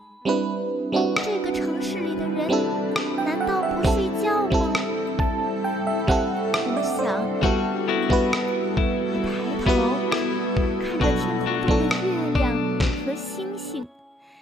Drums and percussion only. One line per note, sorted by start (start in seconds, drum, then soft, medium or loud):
1.17 cross-stick loud
2.96 cross-stick loud
3.85 kick loud
4.52 kick medium
4.75 cross-stick loud
5.19 kick medium
6.08 kick medium
6.54 cross-stick loud
7.43 kick loud
8.10 kick medium
8.33 cross-stick loud
8.77 kick medium
9.66 kick medium
10.12 cross-stick loud
10.57 kick medium
11.01 kick loud
11.68 kick medium
11.91 cross-stick loud
12.35 kick medium
12.80 kick loud
12.80 snare medium